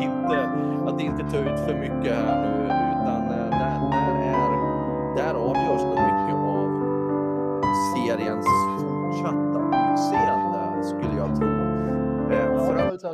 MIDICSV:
0, 0, Header, 1, 2, 480
1, 0, Start_track
1, 0, Tempo, 840336
1, 599, Time_signature, 3, 2, 24, 8
1, 1552, Tempo, 819672
1, 4432, Tempo, 852273
1, 6832, Tempo, 923077
1, 7357, End_track
2, 0, Start_track
2, 0, Title_t, "Grand piano"
2, 0, Program_c, 0, 0
2, 0, Control_c, 0, 64, 127
2, 0, Note_on_c, 0, 43, 39
2, 0, Note_on_c, 0, 50, 28
2, 0, Note_on_c, 0, 53, 31
2, 0, Note_on_c, 0, 60, 32
2, 0, Note_on_c, 0, 62, 31
2, 0, Note_on_c, 0, 76, 62
2, 0, Note_on_c, 0, 77, 56
2, 0, Note_on_c, 0, 79, 59
2, 61, Note_off_c, 0, 62, 0
2, 133, Note_off_c, 0, 77, 0
2, 133, Note_on_c, 0, 77, 28
2, 135, Note_off_c, 0, 53, 0
2, 135, Note_on_c, 0, 53, 32
2, 152, Note_on_c, 0, 84, 28
2, 172, Note_on_c, 0, 86, 27
2, 189, Note_on_c, 0, 93, 28
2, 221, Note_off_c, 0, 60, 0
2, 303, Note_off_c, 0, 50, 0
2, 303, Note_on_c, 0, 50, 28
2, 369, Note_off_c, 0, 79, 0
2, 385, Note_off_c, 0, 53, 0
2, 461, Note_on_c, 0, 53, 34
2, 548, Note_off_c, 0, 50, 0
2, 582, Note_off_c, 0, 43, 0
2, 585, Note_off_c, 0, 77, 0
2, 594, Note_off_c, 0, 84, 0
2, 604, Note_off_c, 0, 86, 0
2, 607, Control_c, 0, 64, 0
2, 609, Note_off_c, 0, 53, 0
2, 609, Note_off_c, 0, 76, 0
2, 612, Note_on_c, 0, 38, 41
2, 613, Note_off_c, 0, 93, 0
2, 708, Control_c, 0, 64, 127
2, 762, Note_on_c, 0, 45, 31
2, 834, Note_on_c, 0, 74, 51
2, 930, Note_on_c, 0, 53, 30
2, 1012, Note_off_c, 0, 45, 0
2, 1087, Note_on_c, 0, 60, 34
2, 1177, Note_off_c, 0, 53, 0
2, 1242, Note_on_c, 0, 62, 34
2, 1303, Note_on_c, 0, 77, 58
2, 1313, Note_off_c, 0, 74, 0
2, 1336, Note_off_c, 0, 60, 0
2, 1391, Note_on_c, 0, 60, 34
2, 1493, Note_off_c, 0, 62, 0
2, 1542, Note_on_c, 0, 79, 63
2, 1547, Note_off_c, 0, 77, 0
2, 1553, Note_on_c, 0, 53, 35
2, 1647, Note_off_c, 0, 60, 0
2, 1712, Note_on_c, 0, 45, 31
2, 1808, Note_off_c, 0, 53, 0
2, 1873, Note_on_c, 0, 53, 35
2, 1966, Note_off_c, 0, 45, 0
2, 2013, Note_off_c, 0, 38, 0
2, 2021, Note_on_c, 0, 80, 62
2, 2025, Note_off_c, 0, 79, 0
2, 2026, Note_on_c, 0, 38, 44
2, 2031, Note_off_c, 0, 53, 0
2, 2040, Control_c, 0, 64, 0
2, 2114, Control_c, 0, 64, 127
2, 2195, Note_on_c, 0, 49, 34
2, 2255, Note_on_c, 0, 82, 67
2, 2264, Note_off_c, 0, 80, 0
2, 2346, Note_on_c, 0, 54, 33
2, 2447, Note_off_c, 0, 49, 0
2, 2499, Note_on_c, 0, 83, 64
2, 2502, Note_off_c, 0, 82, 0
2, 2508, Note_on_c, 0, 59, 35
2, 2604, Note_off_c, 0, 54, 0
2, 2662, Note_on_c, 0, 63, 35
2, 2766, Note_off_c, 0, 59, 0
2, 2816, Note_on_c, 0, 59, 34
2, 2922, Note_off_c, 0, 63, 0
2, 2980, Note_on_c, 0, 54, 37
2, 3077, Note_off_c, 0, 59, 0
2, 3149, Note_on_c, 0, 49, 31
2, 3208, Note_on_c, 0, 80, 72
2, 3222, Note_off_c, 0, 83, 0
2, 3238, Note_off_c, 0, 54, 0
2, 3300, Note_on_c, 0, 54, 37
2, 3405, Note_off_c, 0, 49, 0
2, 3443, Note_off_c, 0, 38, 0
2, 3455, Note_on_c, 0, 81, 61
2, 3460, Note_off_c, 0, 80, 0
2, 3466, Note_off_c, 0, 54, 0
2, 3468, Note_on_c, 0, 43, 46
2, 3480, Control_c, 0, 64, 0
2, 3560, Control_c, 0, 64, 127
2, 3632, Note_on_c, 0, 50, 35
2, 3795, Note_on_c, 0, 55, 34
2, 3891, Note_off_c, 0, 50, 0
2, 3948, Note_on_c, 0, 59, 38
2, 4048, Note_off_c, 0, 55, 0
2, 4113, Note_on_c, 0, 62, 39
2, 4202, Note_off_c, 0, 59, 0
2, 4274, Note_on_c, 0, 59, 37
2, 4367, Note_off_c, 0, 62, 0
2, 4408, Note_off_c, 0, 43, 0
2, 4425, Note_off_c, 0, 81, 0
2, 4427, Note_on_c, 0, 83, 78
2, 4429, Note_on_c, 0, 43, 46
2, 4435, Note_off_c, 0, 59, 0
2, 4442, Control_c, 0, 64, 0
2, 4531, Control_c, 0, 64, 127
2, 4593, Note_on_c, 0, 53, 32
2, 4755, Note_on_c, 0, 69, 38
2, 4757, Note_on_c, 0, 65, 37
2, 4850, Note_off_c, 0, 53, 0
2, 4897, Note_on_c, 0, 84, 73
2, 4898, Note_off_c, 0, 43, 0
2, 4899, Note_off_c, 0, 69, 0
2, 4900, Note_off_c, 0, 65, 0
2, 4910, Note_on_c, 0, 43, 42
2, 4912, Note_off_c, 0, 83, 0
2, 4922, Control_c, 0, 64, 0
2, 4999, Control_c, 0, 64, 127
2, 5072, Note_on_c, 0, 50, 36
2, 5218, Note_on_c, 0, 53, 36
2, 5325, Note_off_c, 0, 50, 0
2, 5377, Note_on_c, 0, 62, 38
2, 5478, Note_off_c, 0, 53, 0
2, 5534, Note_on_c, 0, 64, 36
2, 5609, Note_on_c, 0, 79, 65
2, 5618, Note_off_c, 0, 84, 0
2, 5637, Note_off_c, 0, 62, 0
2, 5696, Note_on_c, 0, 62, 36
2, 5794, Note_off_c, 0, 64, 0
2, 5840, Note_off_c, 0, 43, 0
2, 5843, Note_on_c, 0, 81, 64
2, 5856, Note_off_c, 0, 79, 0
2, 5857, Note_on_c, 0, 43, 46
2, 5860, Note_off_c, 0, 62, 0
2, 5876, Control_c, 0, 64, 0
2, 5957, Control_c, 0, 64, 127
2, 6015, Note_on_c, 0, 53, 32
2, 6095, Note_off_c, 0, 81, 0
2, 6179, Note_on_c, 0, 70, 36
2, 6183, Note_on_c, 0, 62, 33
2, 6277, Note_off_c, 0, 53, 0
2, 6326, Note_off_c, 0, 70, 0
2, 6328, Note_off_c, 0, 43, 0
2, 6329, Note_off_c, 0, 62, 0
2, 6341, Note_on_c, 0, 38, 44
2, 6356, Control_c, 0, 64, 0
2, 6450, Control_c, 0, 64, 127
2, 6491, Note_on_c, 0, 45, 32
2, 6560, Note_on_c, 0, 69, 54
2, 6655, Note_on_c, 0, 53, 34
2, 6759, Note_off_c, 0, 45, 0
2, 6817, Note_on_c, 0, 60, 34
2, 6921, Note_off_c, 0, 53, 0
2, 6981, Note_on_c, 0, 62, 34
2, 7054, Note_on_c, 0, 72, 59
2, 7057, Note_off_c, 0, 69, 0
2, 7077, Note_off_c, 0, 60, 0
2, 7141, Note_on_c, 0, 60, 33
2, 7242, Note_off_c, 0, 62, 0
2, 7289, Note_off_c, 0, 38, 0
2, 7296, Note_on_c, 0, 74, 64
2, 7305, Note_off_c, 0, 72, 0
2, 7307, Note_on_c, 0, 43, 42
2, 7308, Note_off_c, 0, 60, 0
2, 7321, Control_c, 0, 64, 0
2, 7357, Note_off_c, 0, 43, 0
2, 7357, Note_off_c, 0, 74, 0
2, 7357, End_track
0, 0, End_of_file